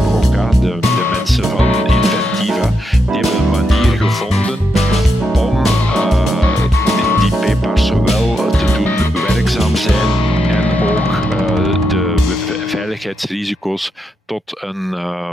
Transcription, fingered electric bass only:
0.09 A1
0.22 B1
0.53 B1
0.84 B2
1.13 muted fingered electric bass stroke
1.29 B2
1.43 muted fingered electric bass stroke
1.59 B2
1.89 B1
2.63 A1
2.93 B1
3.24 muted fingered electric bass stroke
3.39 D2
3.85 A2
4.00 A2
4.30 G2
4.60 F#1
4.75 G1
4.91 A1
5.06 B1
5.52 B1
5.66 A1
6.12 B1
6.43 muted fingered electric bass stroke
6.58 B1
7.03 muted fingered electric bass stroke
7.17 A1
7.48 B1
7.94 A1
8.09 B1
8.54 D2
8.85 muted fingered electric bass stroke
8.99 D#2
9.29 B1
9.60 D#2
9.89 B1

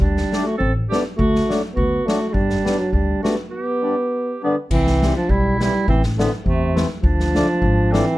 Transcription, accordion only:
0.32 G3 A3 D4
0.90 G3 A3 D4
1.49 F#3 A3 D4
2.07 F#3 A3 D4
2.64 G3 B3 D4
3.24 G3 B3 D4
3.82 G3 B3 D4
4.43 G3 B3 D4
5.02 E3 G3 C4
5.61 E3 G3 C4
6.18 E3 A3 C4
6.74 E3 A3 C4
7.34 F3 A3 D4
7.91 F3 A3 D4

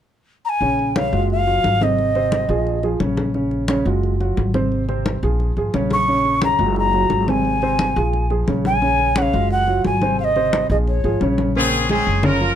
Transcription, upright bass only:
0.61 A#1
1.13 F#1
1.64 G#1
2.49 A#1
3.00 A#1
3.85 F#1
4.37 G#1
5.23 A#1
5.57 G#1
5.74 A#1
6.59 F#1
7.10 G#1
7.96 A#1
8.48 A#1
9.34 F#1
9.85 G#1
10.70 A#1
11.04 G#1
11.21 A#1
12.07 F#1

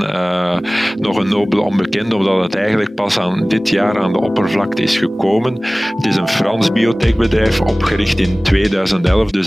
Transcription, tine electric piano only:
0.54 A3 C4 E4 G4
0.58 B4
0.96 A3 C4 E4 G4 C5
3.37 A3 C4 E4 G4 B4
3.79 A3 C4 E4 G4 B4
4.19 A3 C4 E4 G4 B4
5.83 A5
6.04 G5
6.23 E5
6.46 C5
6.61 F#3 D4 E4 F#4
6.65 G3 B4
7.42 G3 D4 E4 F#4
7.46 A#4
7.52 B4

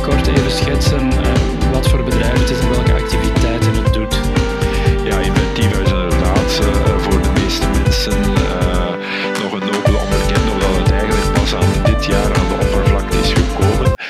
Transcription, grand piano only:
Already playing: C5
0.35 B4
0.85 C5
1.85 C5
2.35 B4
2.85 A4
3.35 E4
3.85 C5
4.35 A#4
4.85 G4
5.35 A#4
5.85 C5
6.35 B4
6.85 A4
7.35 E4
7.85 B4
8.35 A4
9.85 D5
10.10 B4
10.35 A4
10.60 B4
10.85 A4
11.10 A4
11.85 D5
12.10 B4
12.35 A4
12.60 B4
12.85 A4
13.10 A4
13.85 C5

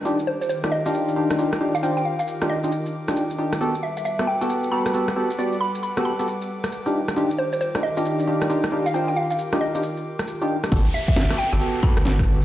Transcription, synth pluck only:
0.27 C5
0.41 C5
0.49 C5
0.72 D#5
0.86 D#5
1.75 F5
1.83 G5
1.97 G5
2.05 F5
2.19 F5
2.50 D#5
3.83 E5
3.97 E5
4.05 E5
4.27 G5
4.41 G5
4.72 B5
5.61 B5
5.83 B5
6.05 B5
7.38 C5
7.53 C5
7.61 C5
7.83 D#5
7.97 D#5
8.86 F5
8.94 G5
9.08 G5
9.16 F5
9.31 F5
9.61 D#5
10.94 E5
11.08 E5
11.16 E5
11.38 G5
11.53 G5
11.83 B5

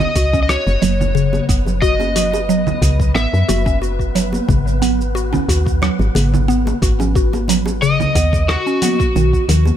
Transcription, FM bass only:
0.16 C#2
0.67 F#1
0.83 F#1
1.49 F#1
2.82 C#2
3.15 A1
3.33 F#2
3.49 F#1
4.49 G#1
5.48 D#2
5.99 G#1
6.16 G#1
6.82 G#1
8.15 D#2
9.16 B1
9.49 D#2

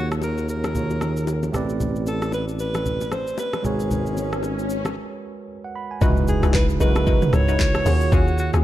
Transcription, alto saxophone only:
0.24 A#4
0.50 A#4
2.08 A4
2.34 B4
2.61 B4
3.13 C5
3.39 B4
3.66 G#4
6.29 G#4
6.55 B4
6.81 B4
7.34 C#5
8.13 F#4
8.40 F#4

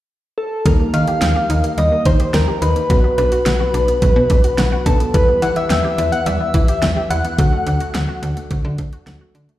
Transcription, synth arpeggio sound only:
0.66 G3
0.80 A#3
0.94 D#4
1.08 G4
1.22 G5
1.36 G4
1.50 D#4
1.64 A#3
1.78 G3
1.92 A#3
2.06 D#4
2.20 G4
2.34 G5
2.48 G4
2.62 D#4
2.76 A#3
2.90 F#3
3.04 B3
3.18 D4
3.32 F#4
3.46 F#5
3.60 F#4
3.74 D4
3.88 B3
4.02 F#3
4.16 B3
4.30 D4
4.44 F#4
4.58 F#5
4.72 F#4
4.86 D4
5.00 B3
5.14 G3
5.28 B3
5.42 E4
5.56 G4
5.70 G5
5.84 G4
5.98 E4
6.12 B3
6.26 G3
6.40 B3
6.54 E4
6.68 G4
6.83 G5
6.97 G4
7.11 E4
7.25 B3
7.39 F#3
7.53 A3
7.67 D4
7.81 F#4
7.95 F#5
8.09 F#4
8.23 D4
8.37 A3
8.51 F#3
8.65 A3
8.79 D4
8.93 F#4
9.07 F#5
9.21 F#4
9.35 D4
9.49 A3

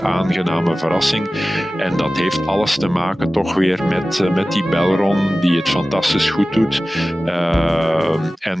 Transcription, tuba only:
0.01 C#2
0.44 G#1
0.88 C#2
1.31 G#1
1.90 C#2
2.32 D#2
2.76 C#2
3.19 E2
3.79 C#2
4.21 G#1
4.66 C#2
5.08 G#1
5.67 C#2
6.09 D#2
6.51 C#2
6.94 E2
7.51 C#2
7.93 G#1

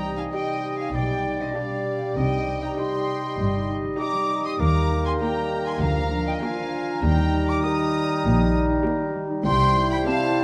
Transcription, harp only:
Already playing: C3 G3
0.02 C4
0.17 D#4
0.32 G4
0.47 C5
0.63 D#5
0.78 G5
0.93 B2
1.09 B3
1.24 G3
1.40 D4
1.55 G4
1.70 D4
1.86 D5
2.01 G5
2.17 C3
2.32 C4
2.47 G3
2.63 D#4
2.78 G4
2.92 D#4
3.08 D#5
3.23 G5
3.39 D#5
3.54 G4
3.69 D#4
3.84 G3
3.99 C4
4.14 G3
4.30 C4
4.45 G3
4.60 D#3
4.76 G3
4.91 D#4
5.05 G4
5.21 D#4
5.36 D#5
5.51 G5
5.66 D#5
5.81 D3
5.97 D4
6.12 F3
6.27 F4
6.43 A#4
6.58 F4
6.73 F5
6.88 A#5
7.03 D#3
7.18 G3
7.33 D#4
7.48 A#4
7.64 G4
7.94 A#5
8.10 G5
8.24 A#5
8.40 D#5
8.54 G4
8.69 D#4
8.85 G3
9.00 D#4
9.15 G3
9.30 D#4
9.45 C3
9.61 C4
9.76 G3
9.91 E4
10.06 C5
10.21 G4
10.36 E5

